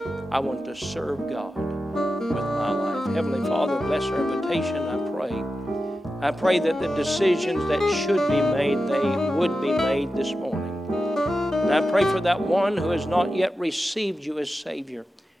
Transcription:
X:1
M:4/4
L:1/8
Q:"Swing" 1/4=161
K:Cm
V:1 name="Tenor saxophone"
B z6 z | [K:Eb] z2 D B, D3 C | B,2 E _D G3 F | E3 z4 z |
z2 E _D =D E F _G | G A F D E G, B, D | (3_D E D C E =E z3 | z2 E D F E3 |
G z6 z |]
V:2 name="Grand piano"
G,,,2 [B,CE] z G,,,2 [B,CE] z | [K:Eb] [E,,G,]2 [G,DEF] z [B,,,D,]2 [G,DEF] z | G,,2 [G,B,F] z C,,2 [B,C_D=E] z | F,,2 [A,EFG] z [C,,C,]2 [A,EFG] z |
B,,,2 [A,B,D] z F,,,2 [A,B,D] z | E,,2 [G,DEF] z [B,,,D,]2 [G,DEF] z | [G,,G,]2 [G,B,F] z C,,2 [A,B,C=E] z | F,,2 [A,B,EFG] z C,,2 [A,B,EFG] z |
B,,,2 [A,B,CDG] z [F,,,F,,]2 [A,B,CDG] z |]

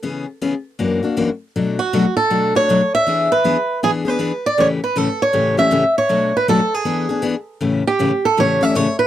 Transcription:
X:1
M:4/4
L:1/16
Q:"Swing" 1/4=158
K:Edor
V:1 name="Steel-string acoustic guitar"
z16 | z2 F4 A4 c4 e2- | e2 B6 ^G2 B4 d2 | c2 B2 A2 c4 e4 c2- |
c2 B2 A2 ^G6 z4 | z2 G4 A2 c2 e2 c2 B2 |]
V:2 name="Steel-string acoustic guitar"
[C,E,B,C^G]2 z2 [C,E,B,CG] z3 [F,,E,^A,DF]2 [A,DF]2 [F,,E,A,DF] z3 | [B,,F,A,DF]2 z2 [B,,F,A,DF] z3 [B,,F,A,DF]2 [A,DF]2 [B,,F,A,DF] z3 | [E,B,D^G]2 z2 [E,B,DG] z3 [E,B,DG]2 [B,DG]2 [E,B,DG] z3 | [A,,C,E,A,CG]2 z2 [A,,C,E,A,CG] z3 [A,,C,E,A,CG]2 [E,A,CG]2 [A,,C,E,A,CG] z3 |
[B,,F,A,DF]2 z2 [B,,F,A,DF] z3 [E,B,D^G]2 [B,DG]2 [E,B,DG] z3 | [A,,C,E,A,CG]2 z2 [A,,C,E,A,CG] z3 [A,,C,E,A,CG]2 [E,A,CG]2 [A,,C,E,A,CG] z3 |]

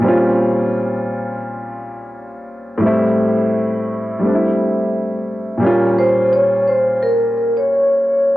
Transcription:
X:1
M:4/4
L:1/16
Q:"Swing 16ths" 1/4=86
K:Bblyd
V:1 name="Vibraphone"
z16 | z16 | z2 c2 _d2 c2 B3 d4- d |]
V:2 name="Upright piano"
[B,,G,C_DF]16 | [A,,G,A,CE]8 [G,A,CDE]8 | [B,,G,B,_DF]16 |]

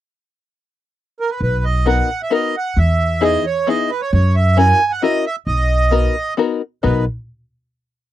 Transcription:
X:1
M:3/4
L:1/16
Q:1/4=133
K:B
V:1 name="Accordion"
z8 z2 A B | B2 d2 f3 e d2 f2 | e4 d2 c2 d2 B c | c2 e2 g3 f d2 e2 |
d8 z4 | B2 z8 z2 |]
V:2 name="Five-string banjo"
z12 | z4 [B,DFA]2 z2 [B,DFA]2 z2 | z4 [B,DEG]2 z2 [B,DEG]2 z2 | z4 [CEFA]2 z2 [CEFA]2 z2 |
z4 [B,DFA]2 z2 [B,DFA]2 z2 | [B,DFA]2 z8 z2 |]
V:3 name="Upright bass" clef=bass
z12 | B,,,8 z4 | E,,8 z4 | F,,8 z4 |
B,,,8 z4 | B,,,2 z8 z2 |]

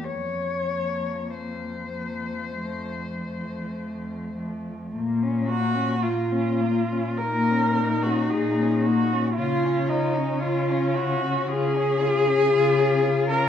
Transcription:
X:1
M:4/4
L:1/16
Q:1/4=55
K:Bbm
V:1 name="Cello"
d4 c8- c2 z2 | z8 E8 | D12 F4 |]
V:2 name="Cello"
z2 B,4 B,2 =A,2 A,4 A,2 | z2 G2 F4 B3 G A2 G2 | F2 E2 F2 G2 A6- A B |]
V:3 name="Cello"
z2 F,4 F,2 F,2 F,4 F,2 | B, D B, D B, D B, D B, D B, D B, D B, D | F D F D F D F D F D F D F D F D |]
V:4 name="Cello" clef=bass
F,,4 F,,4 F,,4 F,,4 | B,,4 B,,4 B,,4 B,,4 | D,4 D,4 D,4 D,4 |]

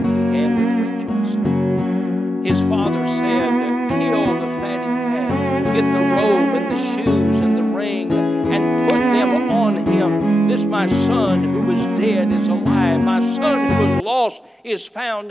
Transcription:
X:1
M:4/4
L:1/16
Q:"Swing 16ths" 1/4=86
K:F#dor
V:1 name="Steel-string acoustic guitar"
[F,,C,F,^A,CF]3 [F,A,CF]3 [F,A,CF]2 [F,,C,F,A,CF]2 [F,A,CF]4 [F,,C,F,A,CF]2 | [E,B,EF]3 [B,EF]3 [E,B,EF]2 [E,B,EF]2 [E,B,EF]4 [F,,C,F,A,CF]2 | [F,,C,F,A,CF]3 [F,A,CF]3 [F,A,CF]2 [F,,C,F,A,CF]2 [F,A,CF]4 [E,CEG]2 | [E,CEG]3 [CEG]3 [E,CEG]2 [E,CEG]2 [E,CEG]4 [F,,C,F,^A,CF]2 |
[F,,C,F,^A,CF]3 [F,A,CF]3 [F,A,CF]2 [F,,C,F,A,CF]2 [F,A,CF]4 [F,,C,F,A,CF]2 |]
V:2 name="Cello"
^A,6 G,2 F,6 z2 | B,6 C2 B, B,4- B, C2 | C6 B,2 A,6 z2 | B,6 G,2 F, E, G,3 F,3 |
F,2 ^A,2 G,4 A,4 C4 |]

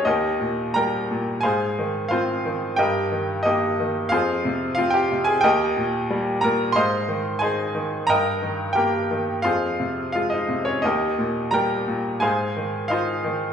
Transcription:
X:1
M:4/4
L:1/16
Q:1/4=89
K:Ebmix
V:1 name="Grand piano"
[EGBe]4 [Bgb]4 [Acfa]4 [Fcf]4 | [GBeg]4 [EGe]4 [FAcf]4 [Ff] [Gg]2 [Aa] | [GBeg]6 [Bb]2 [cefc']4 [Aca]4 | [Begb]4 [GBg]4 [FAcf]4 [Ff] [Ee]2 [Dd] |
[EGBe]4 [Bgb]4 [Acfa]4 [Fcf]4 |]
V:2 name="Grand piano" clef=bass
E,,2 B,,2 G,2 B,,2 A,,2 E,2 C2 E,2 | G,,2 E,2 B,2 E,2 F,,2 C,2 C2 C,2 | E,,2 B,,2 G,2 B,,2 A,,2 E,2 E2 E,2 | G,,2 E,2 B,2 E,2 F,,2 C,2 A,2 C,2 |
E,,2 B,,2 G,2 B,,2 A,,2 E,2 E2 E,2 |]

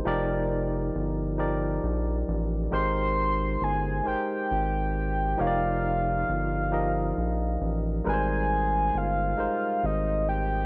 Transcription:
X:1
M:6/8
L:1/8
Q:3/8=45
K:Fmix
V:1 name="Soft synth lead"
z6 | c'2 _a g3 | f4- f z | _a2 f2 e g |]
V:2 name="Tine electric piano"
[F,EGBd]2 z [F,EGBd]2 z | [_A,EGBc]2 z [A,EGBc]2 z | [F,EGB^cd]2 z [F,EGBe]2 z | [G,_A,EB=Bc]2 z [A,EG_Bc]2 z |]
V:3 name="Analog synth bass" clef=bass
F,,,2 G,,,2 B,,, A,,, | _A,,,2 G,,, A,,, A,,,2 | F,,,2 G,,,2 B,,, A,,, | _A,,,2 G,,, A,,, A,,,2 |]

